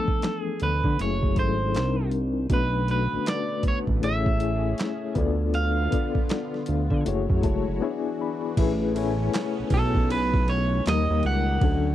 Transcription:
Already playing: reed electric piano E3 F3 A3 B3 D4 A4, clean electric guitar A4
0.08 kick
0.22 snare, clap, closed hi-hat
0.40 clean electric guitar G#4
0.60 analog synth bass D2, clean electric guitar B4, closed hi-hat
0.84 analog synth bass D3, kick
0.98 analog synth bass F#1, reed electric piano F#3 A3 C#4 E4 G#4, clean electric guitar C#5, closed hi-hat
1.23 kick
1.35 analog synth bass G#1, reed electric piano F#3 A3 C#4 E4 A4, clean electric guitar C5, kick, closed hi-hat
1.74 analog synth bass C2, reed electric piano G3 C4 D4 D#4 A#4, snare, clap, closed hi-hat
2.11 closed hi-hat
2.49 analog synth bass B1, analog synth pad D3 A3 B3, reed electric piano A3 C#4 D4 F#4 B4, kick, closed hi-hat
2.53 clean electric guitar B4
2.87 reed electric piano A3 B3 D4 F#4 B4, clean electric guitar B4, closed hi-hat
3.13 analog synth bass A1
3.26 clean electric guitar D5, snare, clap, closed hi-hat
3.63 analog synth bass A1, kick, closed hi-hat
3.68 clean electric guitar C#5
3.87 analog synth bass A1, kick
4.01 analog synth bass A1, reed electric piano A3 C#4 E4 G#4 C#5, analog synth pad C#4 G#4, clean electric guitar E5, closed hi-hat
4.26 kick
4.39 reed electric piano A3 C#4 E4 G#4 E5, closed hi-hat
4.78 snare, clap, closed hi-hat
5.15 analog synth bass D2, analog synth pad D3 B3 F4, reed electric piano B3 D4 F4 A4 D5, kick, closed hi-hat
5.54 clean electric guitar F5, closed hi-hat
5.91 reed electric piano B3 D4 F4 A4 D5, kick, closed hi-hat
6.15 kick
6.29 snare, clap, closed hi-hat
6.54 snare
6.66 analog synth bass D2, reed electric piano F5, closed hi-hat
6.91 analog synth bass D3, kick
7.05 analog synth bass F#1, analog synth pad F#3 E4 F#4 C#5, reed electric piano A3 E4 F#4 G#4 C#5 F#5, closed hi-hat
7.30 analog synth bass F#2, kick
7.42 analog synth bass F#1, reed electric piano G#3 A3 E4 F#4 C#5 A5, kick, closed hi-hat
7.68 analog synth bass F#1
7.81 analog synth pad E3 D4, reed electric piano B3 D4 E4 G#4 C#5 G#5
7.90 reed electric piano D5
8.21 reed electric piano B5
8.57 analog synth bass A1, reed electric piano A3 C#4 E4 G#4 B4, analog synth pad A3 B3 C#4, kick, crash, ride
8.95 reed electric piano A3 C#4 E4 C#5 G#5, ride
9.34 snare, clap, ride
9.59 analog synth bass B1
9.70 analog synth bass B1, clean electric guitar A4, kick, ride
9.95 kick
10.10 clean electric guitar B4, ride
10.34 kick
10.48 clean electric guitar C#5, ride
10.85 analog synth bass D#2, analog synth pad D#3 D#4 G4, reed electric piano F3 A#3 D#4 A#4, snare, clap, ride
10.89 reed electric piano G3, clean electric guitar D#5
11.10 analog synth bass D#2
11.23 analog synth bass C#2, clean electric guitar F#5, ride
11.61 analog synth bass D2, analog synth pad D3 F#4 C#5, reed electric piano F#3 A3 C#4 D4 A4, kick, ride

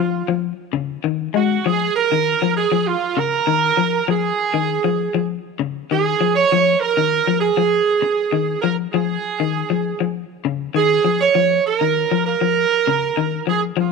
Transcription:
Already playing: horn section F4
0.00 clean electric guitar F3
0.28 clean electric guitar F3
0.73 clean electric guitar C#3
1.04 clean electric guitar D#3
1.34 clean electric guitar G#3, horn section F#4
1.66 clean electric guitar F3, horn section G#4
1.96 horn section A#4
2.12 clean electric guitar D#3
2.42 clean electric guitar F3
2.57 horn section G#4
2.72 clean electric guitar F3
2.87 horn section F4
3.17 clean electric guitar C#3, horn section A#4
3.47 clean electric guitar D#3
3.77 clean electric guitar F3
4.08 clean electric guitar F3, horn section G#4
4.54 clean electric guitar D#3
4.84 clean electric guitar F3
5.14 clean electric guitar F3
5.59 clean electric guitar C#3
5.91 clean electric guitar D#3, horn section G#4
6.21 clean electric guitar F3
6.36 horn section C#5
6.52 clean electric guitar F3
6.81 horn section A#4
6.97 clean electric guitar D#3
7.27 clean electric guitar F3
7.41 horn section G#4
7.57 clean electric guitar F3
8.02 muted clean electric guitar stroke
8.32 clean electric guitar D#3
8.62 clean electric guitar F3, horn section A#4
8.93 clean electric guitar F3, horn section G#4
9.40 clean electric guitar D#3
9.70 clean electric guitar F3
10.00 clean electric guitar F3
10.45 clean electric guitar C#3
10.74 clean electric guitar D#3, horn section G#4
11.04 clean electric guitar F3
11.21 horn section C#5
11.35 clean electric guitar F3
11.67 horn section A#4
11.81 clean electric guitar D#3
12.11 clean electric guitar F3
12.26 horn section A#4
12.41 clean electric guitar F3
12.87 clean electric guitar C#3
13.17 clean electric guitar D#3
13.47 clean electric guitar F3, horn section G#4
13.77 clean electric guitar F3
13.81 horn section F4

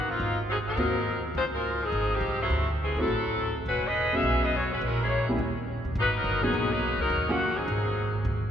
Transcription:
Already playing: upright bass A1
0.10 saxophone section A#3 C4 D#4 F4
0.20 upright bass G#1
0.50 saxophone section F#3 C4 D#4 G#4
0.67 saxophone section F#3 C4 D#4 A#4
0.77 upright bass D#2, upright piano A#3 C4 F4 F#4
1.35 upright bass C#2, saxophone section G#3 D#4 F4 C5
1.54 saxophone section G#3 D#4 F4 A#4
1.84 saxophone section F3 C4 D#4 G#4
1.92 upright bass G#1
2.14 saxophone section F3 C4 D#4 G4
2.21 upright bass C2
2.42 saxophone section F#3 A3 C4 E4
2.50 upright bass D2
2.83 saxophone section E3 A3 C4 G#4
2.97 upright bass C#2, saxophone section F#3 C4 E4 A4, upright piano A3 C4 E4 F#4
3.08 upright bass A1
3.66 upright bass E1, saxophone section G#3 C#4 F#4 B4
3.86 saxophone section C#4 G#4 B4 D#5
4.13 upright piano G#3 B3 C#4 F#4, saxophone section C#4 G#4 B4 E5
4.23 upright bass B1
4.44 saxophone section B3 E4 G#4 D#5
4.55 saxophone section B3 F#4 G#4 C#5
4.73 saxophone section G#3 C#4 F#4 B4
4.81 upright bass A#1, saxophone section G#3 C#4 A#4
4.85 saxophone section E4
5.02 saxophone section A#3 E4 G#4 C#5
5.29 upright piano G3 A#3 C#4 E4
5.39 upright bass D#2
5.85 upright bass D#2
5.95 upright bass G#1, saxophone section F#3 A#3 D#4 B4
6.16 saxophone section F#3 B3 D#4 A#4
6.24 upright bass G1
6.42 upright piano F#3 A#3 B3 D#4, saxophone section F#3 B3 D#4 G#4
6.54 upright bass B1
6.71 saxophone section F#3 A#3 D#4 B4
6.99 upright bass C#2, saxophone section F#3 C#4 D#4 A#4
7.10 upright bass D#2
7.28 saxophone section D#3 A#3 C#4 F#4, upright piano F#3 A#3 C#4 F4
7.57 saxophone section F#3 C4 D#4 G#4
7.68 upright bass G#1
8.25 upright bass C#2
8.43 muted upright bass stroke

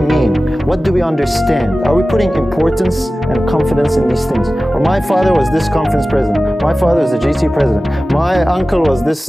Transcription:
Already playing: analog synth pad C#3 B3 D#4
0.10 fm bass B1, synth arpeggio sound B3, analog polysynth D#4 F#4 B4
0.22 synth arpeggio sound C#4
0.35 fm bass F#1, synth arpeggio sound D#4
0.47 synth arpeggio sound B4
0.60 fm bass F1, synth arpeggio sound C#5
0.72 synth arpeggio sound D#5
0.85 fm bass F#1, synth arpeggio sound F#3, analog synth pad A#3 F4 F#4
0.97 synth arpeggio sound A#3
1.10 synth arpeggio sound F4, soft synth lead F5
1.22 fm bass F#1, synth arpeggio sound F#4
1.35 fm bass F#1, synth arpeggio sound A#4
1.47 synth arpeggio sound F5
1.60 fm bass F#1, synth arpeggio sound A#4
1.72 synth arpeggio sound F#4, soft synth lead D#5
1.85 fm bass F#1
1.97 synth arpeggio sound A#3
2.10 fm bass F#1, synth arpeggio sound F#3, soft synth lead C#5
2.35 fm bass F1, synth arpeggio sound F4
2.47 synth arpeggio sound F#4
2.60 fm bass F#1, soft synth lead A4, synth arpeggio sound A#4
2.72 synth arpeggio sound F5
2.85 fm bass F1, analog synth pad C3 A3 F4, synth arpeggio sound A3
2.97 synth arpeggio sound C4
3.10 synth arpeggio sound F4
3.22 fm bass F1, synth arpeggio sound A4
3.35 fm bass F1, synth arpeggio sound C5
3.47 synth arpeggio sound F5
3.60 fm bass F1, synth arpeggio sound C5
3.72 synth arpeggio sound A4
3.85 fm bass F1
3.97 synth arpeggio sound C4
4.10 fm bass F1, synth arpeggio sound A3
4.35 fm bass E1, synth arpeggio sound F4, soft synth lead B4
4.47 synth arpeggio sound A4
4.60 fm bass F1, soft synth lead C5, synth arpeggio sound C5
4.72 synth arpeggio sound F5
4.85 fm bass G#1, analog synth pad B2 G#3 D#4, synth arpeggio sound G#3, soft synth lead G#5
4.97 synth arpeggio sound B3
5.10 synth arpeggio sound D#4
5.22 fm bass G#1, synth arpeggio sound G#4
5.35 fm bass G#1, synth arpeggio sound B4
5.47 synth arpeggio sound D#5
5.60 fm bass G#1, synth arpeggio sound B4
5.72 synth arpeggio sound G#4
5.85 fm bass G#1, soft synth lead F5
5.97 synth arpeggio sound B3
6.10 fm bass G#1, synth arpeggio sound G#3
6.35 fm bass F#1, synth arpeggio sound D#4, soft synth lead D#5
6.47 synth arpeggio sound G#4
6.60 fm bass C#2, analog synth pad C#3 F4, synth arpeggio sound C#5, soft synth lead C#5
6.72 synth arpeggio sound D#5
6.85 synth arpeggio sound F3, soft synth lead D#5
6.97 synth arpeggio sound C#4
7.10 synth arpeggio sound D#4
7.22 fm bass C#2, synth arpeggio sound F4
7.35 fm bass C#2, synth arpeggio sound C#5
7.47 synth arpeggio sound D#5
7.60 fm bass C#2, synth arpeggio sound C#5
7.72 synth arpeggio sound F4
7.85 fm bass C#2
7.97 synth arpeggio sound C#4
8.10 fm bass C#2, synth arpeggio sound F3
8.35 fm bass C#2, synth arpeggio sound D#4
8.47 synth arpeggio sound F4
8.60 fm bass F1, synth arpeggio sound C#5
8.72 synth arpeggio sound D#5
8.85 fm bass F#1, synth arpeggio sound F#3, analog synth pad A#3 F#4
8.97 synth arpeggio sound A#3

